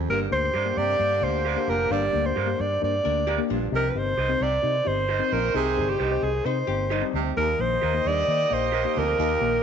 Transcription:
0.09 fingered electric bass G1, tine electric piano G2 A#3 D4 G4 A#4 D5, baritone saxophone G2, horn section D3 A#3 G4, alto saxophone A#4
0.30 fingered electric bass D2, tine electric piano A#3 D4 G4 A#4 C5, alto saxophone C5
0.54 fingered electric bass G2, clean electric guitar G4 A#4 D5
0.65 tine electric piano A#3 D4 G4 A#4 D5
0.77 fingered electric bass G2, baritone saxophone C3, alto saxophone D5
0.98 fingered electric bass G2, tine electric piano A#3 D4 G4 A#4
1.21 fingered electric bass D2, tine electric piano A#3 D4 G4 A#4 D5, alto saxophone C5
1.45 clean electric guitar G4 A#4 D5
1.56 tine electric piano A#3 D4 G4 A#4 F5
1.67 fingered electric bass F1, baritone saxophone A#2, alto saxophone A#4
1.90 fingered electric bass G1, baritone saxophone G2, tine electric piano G2 A#3 D4 G4 A#4 F5, alto saxophone D5
2.12 fingered electric bass D2, tine electric piano A#3 D4 G4 A#4 D5
2.26 alto saxophone C5
2.36 fingered electric bass G2, clean electric guitar G4 A#4 D5
2.46 tine electric piano A#3 D4 G4 A#4 D5
2.60 fingered electric bass G2, alto saxophone D5
2.81 fingered electric bass G2, tine electric piano A#3 D4 G4 A#4 D5, alto saxophone D5
3.04 fingered electric bass D2, tine electric piano A#3 D4 G4 A#4 D5, hollow-body jazz guitar D4 A#4
3.27 hollow-body jazz guitar A#3 G4, clean electric guitar G4 A#4 D5
3.38 tine electric piano A#3 D4 G4 A#4 D5
3.50 fingered electric bass A#1, baritone saxophone G2, hollow-body jazz guitar F3 D4
3.71 fingered electric bass C2, tine electric piano C3 C4 D#4 G4 C5 D#5, baritone saxophone C3
3.76 alto saxophone A#4
3.90 alto saxophone B4
3.95 fingered electric bass G1, tine electric piano C4 D#4 G4 C5 D#5, alto saxophone C5
4.17 fingered electric bass C2, clean electric guitar G4 C5 D#5
4.28 tine electric piano C4 D#4 G4 C5 D#5
4.41 fingered electric bass C2, baritone saxophone C3, alto saxophone D5
4.62 fingered electric bass C3, horn section D#3 D#4 C5, tine electric piano C4 D#4 G4 C5
4.84 fingered electric bass G1, tine electric piano C4 D#4 G4 C5 D#5, alto saxophone C5
5.09 clean electric guitar G4 C5 D#5
5.18 tine electric piano C4 D#4 G4 C5 D#5
5.32 fingered electric bass A#1, baritone saxophone A#2, alto saxophone A#4
5.54 fingered electric bass C2, tine electric piano C3 C4 D#4 G4 C5 D#5, baritone saxophone C3, alto saxophone G#4
5.76 fingered electric bass G1, tine electric piano C4 D#4 G4 C5 D5
5.90 alto saxophone G4
5.99 fingered electric bass C2, clean electric guitar G4 C5 D#5
6.11 tine electric piano C4 D#4 G4 C5 D#5
6.23 fingered electric bass C2, alto saxophone G#4
6.45 fingered electric bass C3, tine electric piano C4 D#4 G4 D#5, hollow-body jazz guitar D#4 C5, alto saxophone C5
6.67 fingered electric bass G1, hollow-body jazz guitar A#3 G4, tine electric piano C4 D#4 G4 C5 D#5
6.90 hollow-body jazz guitar G3 D#4, clean electric guitar G4 C5 D#5
7.01 tine electric piano C4 D#4 G4 C5 D5
7.14 fingered electric bass D2, baritone saxophone C3
7.37 fingered electric bass D#2, baritone saxophone D#2, tine electric piano D#3 A#3 D#4 G4 A#4 D#5, horn section A#3 G4 D#5, alto saxophone A#4
7.59 fingered electric bass A#1, tine electric piano A#3 D#4 G4 A#4 C5, alto saxophone C5
7.82 fingered electric bass D#2, clean electric guitar G4 A#4 D#5
7.94 tine electric piano A#3 D#4 G4 A#4 D#5
8.05 fingered electric bass D#2, baritone saxophone G2, alto saxophone D5
8.27 fingered electric bass D#3, tine electric piano A#3 D#4 G4 A#4 D#5
8.50 fingered electric bass A#1, tine electric piano A#3 D#4 G4 A#4 D#5
8.54 alto saxophone C5
8.72 clean electric guitar G4 A#4 D#5
8.84 tine electric piano A#3 D#4 G4 A#4
8.96 fingered electric bass D2, baritone saxophone F2, alto saxophone A#4
9.18 baritone saxophone D#2, fingered electric bass D#2, tine electric piano D#3 A#3 D#4 G4 A#4 D#5
9.41 fingered electric bass A#1, tine electric piano A#3 D#4 G4 A#4 F5

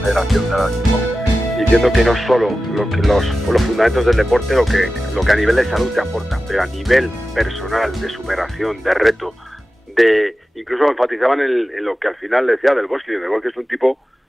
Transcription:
Already playing: tine electric piano B2 A3 C#4 E4 B4, tonewheel organ E3 A3 B3 F#4, string section A3 A5, alto flute A4
0.03 picked electric bass B1, muted clean electric guitar stroke, open hi-hat
0.17 clean electric guitar B3 E4 A4, closed hi-hat
0.30 picked electric bass A1, alto flute B4, muted clean electric guitar stroke, kick, snare, clap, closed hi-hat
0.45 muted clean electric guitar stroke, closed hi-hat
0.58 picked electric bass A#1, open hi-hat
0.72 muted clean electric guitar stroke, closed hi-hat
0.83 picked electric bass B1, tine electric piano B2 A3 E4, clean electric guitar B3 E4 A4, tonewheel organ G#4, string section A4 A5, alto flute B4, kick, snare, crash
1.14 alto flute E5
1.26 picked electric bass B1, tine electric piano B2 A3 E4, clean electric guitar B3 E4 A4, string section A4 A5, kick, snare
1.66 picked electric bass B1, tine electric piano B2 A3 E4, clean electric guitar B3 E4 B4, string section A4 A5, kick, snare
1.93 picked electric bass B1, tine electric piano B2 A3 E4, clean electric guitar B3 E4 A4, string section A4 A5, kick, snare, crash
2.50 alto flute E4, high tom
2.64 mid tom
2.77 mid tom
2.91 floor tom
3.02 picked electric bass C#2, tine electric piano C#3 G#3 C#4 E4 A4, clean electric guitar E3 B3 D#4, tonewheel organ E3 B3 C#4 E4, string section E4 E5, alto flute G#4, kick, crash
3.12 tine electric piano B4
3.18 muted clean electric guitar stroke, closed hi-hat
3.30 muted clean electric guitar stroke, open hi-hat
3.44 picked electric bass E2, clean electric guitar E3 B3 D#4, alto flute F#4, closed hi-hat
3.57 muted clean electric guitar stroke, kick, snare, clap, closed hi-hat
3.72 muted clean electric guitar stroke, closed hi-hat
3.86 picked electric bass C#2, alto flute G#4, open hi-hat
4.00 muted clean electric guitar stroke, closed hi-hat
4.12 picked electric bass B1, alto flute G#4, muted clean electric guitar stroke, kick, closed hi-hat
4.27 muted clean electric guitar stroke, closed hi-hat
4.41 picked electric bass C#2, open hi-hat
4.54 muted clean electric guitar stroke, closed hi-hat
4.67 picked electric bass B1, alto flute G#4, muted clean electric guitar stroke, kick, snare, clap, closed hi-hat
4.81 muted clean electric guitar stroke, closed hi-hat
4.94 picked electric bass C2, clean electric guitar E3 B3 D#4, open hi-hat
5.08 muted clean electric guitar stroke, closed hi-hat
5.21 picked electric bass C#2, tine electric piano C#3 G#3 C#4 E4 B4, clean electric guitar E3 B3 D#4, alto flute G#4, kick, closed hi-hat
5.36 muted clean electric guitar stroke, closed hi-hat
5.49 alto flute B4, muted clean electric guitar stroke, open hi-hat
5.63 picked electric bass E2, clean electric guitar E3 B3 D#4, closed hi-hat
5.76 muted clean electric guitar stroke, kick, snare, clap, closed hi-hat
5.91 muted clean electric guitar stroke, closed hi-hat
6.05 picked electric bass E2, open hi-hat
6.19 muted clean electric guitar stroke, closed hi-hat
6.31 picked electric bass B1, muted clean electric guitar stroke, kick, closed hi-hat
6.46 muted clean electric guitar stroke, closed hi-hat
6.59 picked electric bass C#2, open hi-hat
6.73 muted clean electric guitar stroke, closed hi-hat
6.85 picked electric bass E2, alto flute E4, string section G#4 G#5, muted clean electric guitar stroke, kick, snare, clap, closed hi-hat
7.00 muted clean electric guitar stroke, closed hi-hat
7.12 picked electric bass A#1, clean electric guitar E3 B3 D#4, open hi-hat
7.28 muted clean electric guitar stroke, closed hi-hat
7.39 picked electric bass B1, tine electric piano B2 A3 C#4 E4 B4, tonewheel organ E3 A3 F#4, clean electric guitar B3 E4 A4, string section E4 E5, alto flute G#4, kick, closed hi-hat
7.54 muted clean electric guitar stroke, closed hi-hat
7.67 muted clean electric guitar stroke, open hi-hat
7.82 picked electric bass C#2, clean electric guitar B3 E4 A4, alto flute F#4, closed hi-hat
7.94 muted clean electric guitar stroke, kick, snare, clap, closed hi-hat
8.09 muted clean electric guitar stroke, closed hi-hat
8.23 picked electric bass B1, alto flute E4, open hi-hat
8.37 muted clean electric guitar stroke, closed hi-hat
8.49 picked electric bass A1, muted clean electric guitar stroke, kick, closed hi-hat
8.63 muted clean electric guitar stroke, closed hi-hat
8.77 picked electric bass B1, clean electric guitar B3 E4 A4, open hi-hat
8.91 muted clean electric guitar stroke, closed hi-hat
9.04 picked electric bass A1, muted clean electric guitar stroke, kick, snare, clap, closed hi-hat
9.18 muted clean electric guitar stroke, closed hi-hat
9.31 picked electric bass A#1, clean electric guitar B3 E4 A4, open hi-hat
9.46 closed hi-hat
9.57 picked electric bass B1, tine electric piano B2 A3 C#4 E4 B4, clean electric guitar B3 E4 A4, tonewheel organ C#4, kick, closed hi-hat
9.73 muted clean electric guitar stroke, closed hi-hat
9.86 muted clean electric guitar stroke, open hi-hat
10.00 picked electric bass E2, clean electric guitar B3 E4 A4, closed hi-hat
10.13 kick, snare, clap, closed hi-hat
10.27 muted clean electric guitar stroke, closed hi-hat
10.41 picked electric bass E2, open hi-hat
10.56 muted clean electric guitar stroke, closed hi-hat
10.67 picked electric bass A1, muted clean electric guitar stroke, kick, closed hi-hat
10.82 muted clean electric guitar stroke, closed hi-hat
10.95 picked electric bass B1, string section F#4 F#5, open hi-hat
11.10 muted clean electric guitar stroke, closed hi-hat
11.22 picked electric bass C#2, muted clean electric guitar stroke, kick, snare
11.36 muted clean electric guitar stroke, high tom
11.49 picked electric bass A#1, clean electric guitar B3 E4 A4, mid tom
11.63 muted clean electric guitar stroke, floor tom

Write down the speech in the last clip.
Federación de Atletismo, diciendo que no solo lo que los, los fundamentos del deporte, lo que, lo que a nivel de salud te aporta, pero a nivel personal, de superación, de reto, de incluso enfatizaban en, lo que al final decía del Bosque. Del Bosque es un tipo